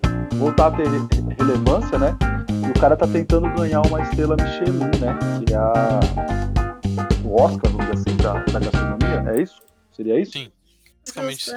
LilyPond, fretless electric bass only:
\new Staff \with { instrumentName = "Fretless electric bass" } { \clef bass \time 4/4 \key c \minor \tempo 4 = 110 bes,,8 bes,8 bes,,8 bes,8 bes,,8 bes,16 bes,16 fis,,8 g,,8 | aes,,8 aes,8 aes,,8 aes,8 aes,,8 aes,16 aes,16 b,,8 c,8~ | c,8 c8 c,8 c8 c,8 c16 c16 fis,,8 g,,8~ | g,,8 g,8 g,,8 g,8 g,,8 g,16 g,16 bes,,8 b,,8 |
c,16 r16 c,8 r2. | }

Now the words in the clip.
voltar a ter re- relevância, né? E o cara tá tentando ganhar uma estrela Michelin, né? Que é a, o Oscar, vamos dizer assim, da, da gastronomia. É isso? Seria isso? Sim. Basicamente, sim.